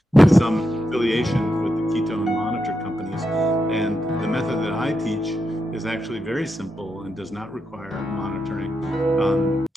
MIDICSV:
0, 0, Header, 1, 2, 480
1, 0, Start_track
1, 0, Key_signature, 3, "major"
1, 0, Tempo, 1000000
1, 128, Time_signature, 4, 2, 24, 8
1, 1091, Tempo, 956938
1, 3491, Tempo, 933126
1, 4451, Tempo, 993377
1, 4809, End_track
2, 0, Start_track
2, 0, Title_t, "Harp"
2, 0, Program_c, 0, 46
2, 83, Note_on_c, 0, 33, 50
2, 87, Note_on_c, 0, 59, 40
2, 98, Note_on_c, 0, 61, 36
2, 109, Note_on_c, 0, 64, 38
2, 541, Note_off_c, 0, 33, 0
2, 547, Note_on_c, 0, 33, 44
2, 554, Note_off_c, 0, 59, 0
2, 559, Note_on_c, 0, 59, 36
2, 563, Note_off_c, 0, 61, 0
2, 569, Note_on_c, 0, 61, 36
2, 575, Note_off_c, 0, 64, 0
2, 581, Note_on_c, 0, 64, 35
2, 594, Note_on_c, 0, 73, 61
2, 1086, Note_on_c, 0, 78, 70
2, 1511, Note_off_c, 0, 33, 0
2, 1517, Note_on_c, 0, 33, 49
2, 1526, Note_off_c, 0, 59, 0
2, 1532, Note_on_c, 0, 59, 40
2, 1537, Note_off_c, 0, 61, 0
2, 1543, Note_on_c, 0, 61, 39
2, 1551, Note_off_c, 0, 64, 0
2, 1557, Note_on_c, 0, 64, 39
2, 1566, Note_on_c, 0, 76, 57
2, 1908, Note_off_c, 0, 78, 0
2, 1995, Note_off_c, 0, 33, 0
2, 2001, Note_on_c, 0, 33, 53
2, 2011, Note_off_c, 0, 59, 0
2, 2017, Note_on_c, 0, 59, 41
2, 2022, Note_off_c, 0, 61, 0
2, 2028, Note_on_c, 0, 61, 39
2, 2034, Note_off_c, 0, 64, 0
2, 2040, Note_on_c, 0, 64, 38
2, 2053, Note_on_c, 0, 74, 71
2, 2528, Note_off_c, 0, 73, 0
2, 3523, Note_off_c, 0, 76, 0
2, 3928, Note_on_c, 0, 37, 54
2, 3941, Note_on_c, 0, 56, 45
2, 3948, Note_off_c, 0, 61, 0
2, 3954, Note_on_c, 0, 61, 43
2, 3961, Note_off_c, 0, 64, 0
2, 3967, Note_off_c, 0, 33, 0
2, 3968, Note_on_c, 0, 64, 45
2, 3986, Note_off_c, 0, 59, 0
2, 3994, Note_off_c, 0, 74, 0
2, 4394, Note_off_c, 0, 37, 0
2, 4400, Note_on_c, 0, 37, 53
2, 4408, Note_off_c, 0, 56, 0
2, 4414, Note_on_c, 0, 56, 42
2, 4417, Note_off_c, 0, 61, 0
2, 4424, Note_on_c, 0, 61, 40
2, 4435, Note_off_c, 0, 64, 0
2, 4441, Note_on_c, 0, 64, 42
2, 4454, Note_on_c, 0, 71, 64
2, 4809, Note_off_c, 0, 37, 0
2, 4809, Note_off_c, 0, 56, 0
2, 4809, Note_off_c, 0, 61, 0
2, 4809, Note_off_c, 0, 64, 0
2, 4809, Note_off_c, 0, 71, 0
2, 4809, End_track
0, 0, End_of_file